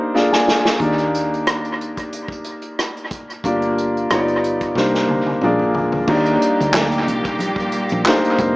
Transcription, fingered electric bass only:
0.81 D#2
3.45 G1
4.11 G1
4.76 C2
5.44 A#1
6.09 D#2
6.60 D2
7.09 C2
7.41 A#1
7.92 A#1
8.39 F1

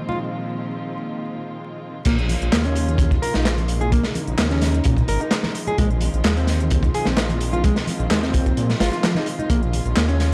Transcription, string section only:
Already playing: A#2 D#3 F3 G#3 C4 F4
2.07 C#3 F3 G#3 A#3 F4
3.93 D#4
5.78 D#3 C4 F4
9.50 C#3 A#3

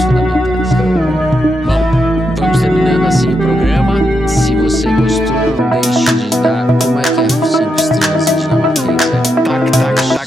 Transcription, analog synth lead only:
Already playing: F#4
0.95 D#4
1.68 E4
2.42 F#4
3.39 G4
4.85 A4
5.59 B3
6.32 B3
7.29 D#4
8.76 B3
9.49 C4

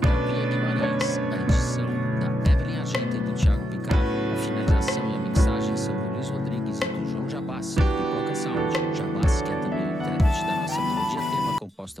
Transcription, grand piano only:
0.02 B2 A3 C#4 D4
0.06 B4
0.78 B2 A3 C#4 D4
0.83 C#5
1.47 B2 A3 C#4 D4
1.52 C#5
3.89 A2 A3 C#4 F#4
3.93 B4
4.66 A2 A3 C#4 F#4
4.70 A4
5.34 A2 A3 C#4 F#4
5.39 B4
7.76 E3 B3 D4 F#4
7.81 G4
8.53 E3 B3 D4 F#4
8.57 A4
9.21 E3 B3 D4 F#4 C#5
9.26 A4
9.51 D5
9.72 E5
10.00 F#5
10.20 E5
10.69 G5
10.97 A5
11.17 B5

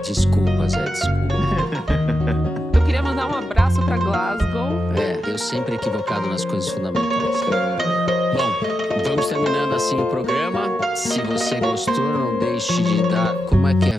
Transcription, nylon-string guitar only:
Already playing: A#4 C5 C#5
0.17 F#3
0.46 F4 F#4 A#4
0.75 F4 F#4 A#4
1.04 C#3
1.33 F4 F#4 A#4
1.62 F4 F#4 A#4
1.90 D#3
2.20 C#4 D#4 F#4
2.44 C#4 D#4 F#4
2.73 A#3
3.02 C#4 D#4 F#4
3.30 C#4 D#4 F#4
3.59 F3
3.88 A#3 D#4 F4
4.13 A#3 D#4 F4
4.41 F3
4.70 D#4 F4 A4
4.97 D#4 F4 A4
5.24 A#3
5.54 A#4 C5 C#5
5.82 A#4 C5 C#5
6.09 F3
6.38 C#4 A#4 C5
6.67 A#4 C5 C#5
6.95 A#3
7.23 A#4 C5 C#5
7.50 A#4 C5 C#5
7.78 F3
8.08 A#4 C5 C#5
8.34 A#4 C5 C#5
8.62 A3
8.90 F4 A4 D#5
9.17 F4 A4 D#5
9.42 A3
9.71 F4 A4 D#5
9.98 F4 A4 D#5
10.24 A#3
10.54 F#4 A#4 F5
10.79 F#4 A#4 F5
11.05 A#3
11.35 F#4 A#4 F5
11.61 F#4 A#4 F5
11.87 A#3
12.15 C#4 A#4 C5
12.42 A#4 C5 C#5
12.69 F3
12.98 A#4 C5 C#5
13.24 A#4 C5 C#5
13.53 F#3
13.82 F4 F#4 A#4

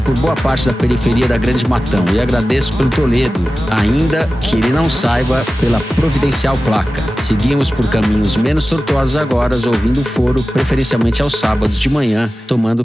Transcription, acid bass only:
0.06 D3
0.16 E3
0.27 A2
0.37 A2
0.48 A2
0.58 C3
0.80 E3
0.91 A2
1.01 A3
1.12 A2
1.22 A2
1.33 A2
1.44 C3
1.54 A3
1.65 A2
1.76 D3
1.86 E3
1.97 A2
2.07 A2
2.18 A2
2.29 C3
2.50 E3
2.61 A2
2.71 A3
2.82 A2
2.93 A2
3.04 A2
3.14 C3
3.25 A3
3.35 A2
3.46 D3
3.57 E3
3.67 A2
3.78 A2
3.89 A2
3.99 C3
4.20 E3
4.31 A2
4.41 A3
4.53 A2
4.63 A2
4.74 A2
4.84 C3
4.95 A3
5.05 A2
5.16 D3
5.27 E3
5.38 A2
5.48 A2
5.59 A2
5.69 C3
5.90 E3
6.01 A2
6.12 A3
6.23 A2
6.33 A2
6.44 A2
6.54 C3
6.65 A3
6.76 A2
6.87 D3
6.97 E3
7.08 A2
7.18 A2
7.29 A2
7.39 C3
7.61 E3
7.72 A2
7.82 A3
7.93 A2
8.03 A2
8.14 A2
8.25 C3
8.36 A3

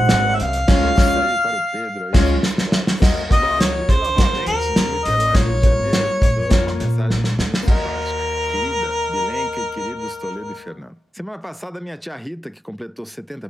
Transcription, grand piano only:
Already playing: G#3 D#4 F#4 C5
0.68 G#3 C#4 F4 C#5
0.95 G#3 C#4 F4 C#5
2.13 G#3 C#4 F4
2.21 C#5
3.00 A#3 F#4 D#5
3.29 A#3 F#4 D#5
4.16 A#3 F#4 A#4
4.25 C5
5.33 A#3 F4 C#5
5.62 A#3 F4 C#5
6.49 A#3 F4 C#5
7.63 A#3 F#4
7.70 D#5

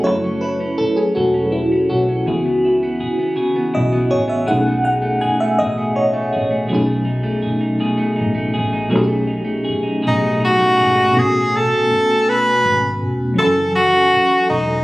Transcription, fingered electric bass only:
0.06 F#1
0.81 muted fingered electric bass stroke
1.17 E1
1.91 B1
2.28 C#2
3.03 muted fingered electric bass stroke
3.76 B1
4.13 A1
4.50 B1
5.25 muted fingered electric bass stroke
5.61 A1
6.36 A1
6.73 B1
7.47 muted fingered electric bass stroke
8.21 A1
8.58 A1
8.95 B1
9.69 muted fingered electric bass stroke
10.07 A1
10.80 G#1
11.17 A1
11.91 muted fingered electric bass stroke
12.65 G#1
13.02 E1
13.39 F#1
14.13 muted fingered electric bass stroke
14.50 E1

